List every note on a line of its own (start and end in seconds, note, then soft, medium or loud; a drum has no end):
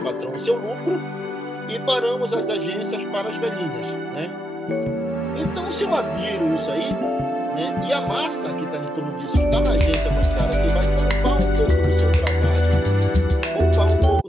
0.01 2.34 D3 medium
0.01 4.65 G3 medium
0.01 2.32 B3 medium
0.01 2.34 B3 medium
0.01 2.33 D4 medium
0.01 2.33 F#4 medium
0.01 2.33 G4 medium
0.01 2.34 D5 medium
0.01 2.34 F#5 medium
2.34 4.67 E3 medium
2.34 4.65 B3 medium
2.34 4.67 D4 medium
2.34 4.65 E4 medium
2.34 4.66 F#4 medium
2.34 4.66 G4 medium
2.34 4.67 D5 medium
2.34 4.67 F#5 medium
4.68 7.00 E2 medium
4.68 6.99 E3 medium
4.68 7.00 G3 medium
4.68 6.99 A#3 medium
4.68 7.00 A#3 medium
4.68 7.00 C#4 medium
4.68 6.99 E4 medium
4.68 6.99 G4 medium
4.68 7.00 A4 medium
4.68 9.32 A4 medium
4.68 7.00 C#5 medium
4.68 5.54 C#5 loud
4.86 low conga medium
5.44 high conga medium
5.44 low conga medium
5.87 6.44 E5 medium
6.16 high conga medium
6.45 7.05 E5 medium
6.90 high conga medium
7.01 9.34 F3 medium
7.01 8.18 C4 medium
7.01 9.33 C4 medium
7.01 8.18 D4 medium
7.01 9.34 D4 medium
7.01 8.19 F4 medium
7.01 8.19 A4 medium
7.01 8.20 D5 medium
7.01 8.15 F5 medium
7.19 low conga medium
7.77 high conga medium
7.77 low conga medium
8.07 low conga medium
9.34 10.46 G1 medium
9.34 11.66 D3 medium
9.34 13.97 G3 medium
9.34 11.06 B3 medium
9.34 11.66 B3 medium
9.34 11.07 D4 medium
9.34 11.07 F#4 medium
9.34 11.08 G4 medium
9.34 9.96 D5 medium
9.34 11.08 D5 medium
9.34 13.97 F#5 medium
9.34 kick loud
9.34 closed hi-hat medium
9.34 shaker soft
9.52 low conga medium
9.65 shaker medium
9.80 finger snap soft
9.80 kick loud
9.80 closed hi-hat medium
9.80 shaker soft
9.94 10.54 E5 medium
9.94 finger snap loud
9.94 closed hi-hat medium
9.94 shaker soft
10.10 low conga medium
10.22 kick loud
10.22 closed hi-hat soft
10.22 shaker medium
10.31 closed hi-hat medium
10.39 closed hi-hat soft
10.39 high conga medium
10.39 low conga medium
10.39 shaker soft
10.52 11.63 G1 medium
10.52 11.73 D5 medium
10.52 closed hi-hat medium
10.52 shaker soft
10.69 closed hi-hat soft
10.69 shaker soft
10.82 shaker medium
10.98 closed hi-hat soft
10.98 shaker soft
11.11 finger snap loud
11.11 closed hi-hat medium
11.11 shaker soft
11.25 11.65 B3 medium
11.25 11.65 D4 medium
11.25 11.65 F#4 medium
11.25 11.65 G4 medium
11.25 11.65 F#5 medium
11.25 closed hi-hat soft
11.39 closed hi-hat soft
11.39 high conga medium
11.39 shaker medium
11.57 closed hi-hat soft
11.57 shaker soft
11.66 12.79 E2 medium
11.66 13.99 E3 medium
11.66 13.39 B3 medium
11.66 13.99 D4 medium
11.66 13.39 E4 medium
11.66 13.40 F#4 medium
11.66 13.40 G4 medium
11.66 13.41 D5 medium
11.66 kick loud
11.66 closed hi-hat medium
11.66 shaker soft
11.70 13.49 B4 medium
11.84 low conga medium
11.98 shaker medium
12.14 finger snap soft
12.14 kick loud
12.14 closed hi-hat medium
12.14 shaker soft
12.27 finger snap loud
12.27 closed hi-hat medium
12.27 shaker soft
12.43 low conga medium
12.56 closed hi-hat soft
12.56 shaker medium
12.64 closed hi-hat medium
12.72 closed hi-hat soft
12.72 high conga medium
12.72 low conga medium
12.72 shaker soft
12.85 13.07 G2 loud
12.85 closed hi-hat medium
12.85 shaker soft
13.01 closed hi-hat soft
13.01 shaker soft
13.14 13.26 E2 medium
13.14 kick medium
13.14 high conga medium
13.14 shaker medium
13.30 kick loud
13.30 closed hi-hat soft
13.30 shaker soft
13.43 14.04 E5 loud
13.43 finger snap loud
13.43 closed hi-hat medium
13.43 shaker soft
13.59 13.96 E2 loud
13.59 13.98 B3 medium
13.59 13.98 E4 medium
13.59 13.98 F#4 medium
13.59 13.99 G4 medium
13.59 13.99 F#5 medium
13.59 closed hi-hat soft
13.72 closed hi-hat soft
13.72 shaker medium
13.89 closed hi-hat soft
13.89 shaker soft
13.99 14.22 E2 medium
13.99 14.22 C#3 medium
13.99 14.22 A#3 medium
13.99 14.22 E4 medium
13.99 14.22 G4 medium
13.99 14.22 A4 medium
13.99 14.22 C#5 medium
13.99 kick loud
13.99 closed hi-hat medium
13.99 shaker soft
14.04 14.22 G5 loud
14.19 low conga medium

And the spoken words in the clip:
patrão o seu lucro e paramos as agências para as velhinhas, né? Então, se eu adiro isso aí, né, e a massa que está em torno disso, que está na agência bancária, que vai poupar um pouco do seu trabalho, poupar um pouco